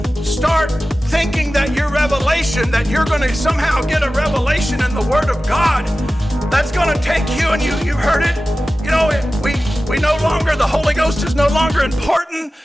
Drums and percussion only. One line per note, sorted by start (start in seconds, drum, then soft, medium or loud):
0.04 kick loud
0.04 closed hi-hat medium
0.04 closed hi-hat loud
0.15 snare soft
0.15 closed hi-hat medium
0.25 closed hi-hat medium
0.25 open hi-hat loud
0.37 closed hi-hat medium
0.47 kick loud
0.47 snare loud
0.47 closed hi-hat medium
0.59 closed hi-hat medium
0.69 closed hi-hat medium
0.69 open hi-hat loud
0.80 snare soft
0.80 closed hi-hat medium
0.90 kick loud
0.90 closed hi-hat medium
1.02 closed hi-hat medium
1.02 closed hi-hat soft
1.12 closed hi-hat medium
1.12 open hi-hat loud
1.23 closed hi-hat medium
1.33 kick loud
1.33 snare loud
1.33 closed hi-hat medium
1.45 closed hi-hat medium
1.55 closed hi-hat medium
1.55 open hi-hat loud
1.67 closed hi-hat medium
1.77 kick loud
1.77 closed hi-hat medium
1.88 closed hi-hat medium
1.99 open hi-hat loud
1.99 open hi-hat medium
2.10 closed hi-hat medium
2.20 kick loud
2.20 snare loud
2.20 closed hi-hat medium
2.31 closed hi-hat medium
2.42 closed hi-hat medium
2.42 open hi-hat loud
2.53 closed hi-hat medium
2.63 kick loud
2.63 closed hi-hat medium
2.74 snare soft
2.74 closed hi-hat medium
2.85 closed hi-hat medium
2.85 open hi-hat loud
2.96 closed hi-hat soft
3.06 kick loud
3.06 snare loud
3.06 closed hi-hat medium
3.18 closed hi-hat soft
3.28 closed hi-hat medium
3.28 open hi-hat loud
3.39 closed hi-hat soft
3.50 kick loud
3.50 closed hi-hat medium
3.61 snare soft
3.61 closed hi-hat soft
3.71 closed hi-hat medium
3.71 open hi-hat loud
3.82 closed hi-hat soft
3.93 kick loud
3.93 snare loud
3.93 closed hi-hat medium
4.04 closed hi-hat medium
4.14 closed hi-hat medium
4.14 open hi-hat loud
4.25 snare medium
4.25 closed hi-hat medium
4.36 kick loud
4.36 closed hi-hat medium
4.47 closed hi-hat soft
4.47 closed hi-hat medium
4.57 closed hi-hat medium
4.57 open hi-hat loud
4.69 closed hi-hat soft
4.79 kick loud
4.79 snare loud
4.79 closed hi-hat medium
4.90 closed hi-hat soft
5.01 closed hi-hat medium
5.01 open hi-hat loud
5.12 closed hi-hat soft
5.22 kick loud
5.22 closed hi-hat medium
5.33 closed hi-hat soft
5.44 open hi-hat medium
5.44 open hi-hat loud
5.55 closed hi-hat soft
5.64 kick loud
5.64 snare loud
5.64 closed hi-hat medium
5.77 closed hi-hat soft
5.87 closed hi-hat medium
5.87 open hi-hat loud
5.98 closed hi-hat soft
6.09 kick loud
6.09 closed hi-hat medium
6.20 snare medium
6.20 closed hi-hat medium
6.30 closed hi-hat medium
6.30 open hi-hat loud
6.41 closed hi-hat soft
6.52 kick loud
6.52 snare loud
6.52 closed hi-hat medium
6.63 closed hi-hat soft
6.73 closed hi-hat medium
6.73 open hi-hat loud
6.85 closed hi-hat soft
6.95 kick loud
6.95 closed hi-hat medium
7.06 snare soft
7.06 closed hi-hat medium
7.16 closed hi-hat medium
7.16 open hi-hat loud
7.28 closed hi-hat medium
7.38 kick loud
7.38 snare loud
7.38 closed hi-hat medium
7.49 closed hi-hat soft
7.59 snare medium
7.59 closed hi-hat medium
7.59 open hi-hat loud
7.65 snare medium
7.65 closed hi-hat medium
7.71 snare medium
7.71 closed hi-hat medium
7.75 snare medium
7.75 closed hi-hat medium
7.81 kick loud
7.81 closed hi-hat medium
7.92 closed hi-hat soft
7.92 closed hi-hat medium
8.03 closed hi-hat medium
8.03 open hi-hat loud
8.14 closed hi-hat soft
8.24 kick loud
8.24 snare loud
8.24 closed hi-hat medium
8.36 closed hi-hat medium
8.46 closed hi-hat medium
8.46 open hi-hat loud
8.57 closed hi-hat soft
8.68 kick loud
8.68 closed hi-hat loud
8.68 closed hi-hat medium
8.79 closed hi-hat medium
8.89 open hi-hat medium
8.89 open hi-hat loud
9.00 closed hi-hat medium
9.11 kick loud
9.11 snare loud
9.11 closed hi-hat medium
9.22 closed hi-hat medium
9.32 closed hi-hat medium
9.32 open hi-hat loud
9.43 closed hi-hat medium
9.54 kick loud
9.54 snare medium
9.54 closed hi-hat medium
9.59 snare medium
9.59 closed hi-hat medium
9.65 snare medium
9.65 closed hi-hat medium
9.70 snare loud
9.70 closed hi-hat medium
9.76 closed hi-hat medium
9.76 open hi-hat loud
9.87 closed hi-hat medium
9.97 kick loud
9.97 snare loud
9.97 closed hi-hat medium
10.08 snare loud
10.08 closed hi-hat medium
10.19 closed hi-hat medium
10.19 open hi-hat loud
10.30 closed hi-hat medium
10.40 kick loud
10.40 closed hi-hat medium
10.51 snare soft
10.51 closed hi-hat medium
10.62 closed hi-hat medium
10.62 open hi-hat loud
10.73 closed hi-hat medium
10.83 kick loud
10.83 snare loud
10.83 closed hi-hat medium
10.95 closed hi-hat medium
11.05 closed hi-hat medium
11.05 open hi-hat loud
11.16 snare medium
11.16 closed hi-hat medium
11.27 kick loud
11.27 closed hi-hat medium
11.37 closed hi-hat soft
11.37 closed hi-hat medium
11.48 closed hi-hat medium
11.48 open hi-hat loud
11.59 closed hi-hat medium
11.70 kick loud
11.70 snare loud
11.70 closed hi-hat medium
11.81 closed hi-hat medium
11.91 closed hi-hat medium
11.91 open hi-hat loud
12.02 closed hi-hat medium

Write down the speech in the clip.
start thinking that your revelation, that you're going to somehow get a revelation in the Word of God that's going to take you and you, you heard it. You know, we, we no longer, the Holy Ghost is no longer important.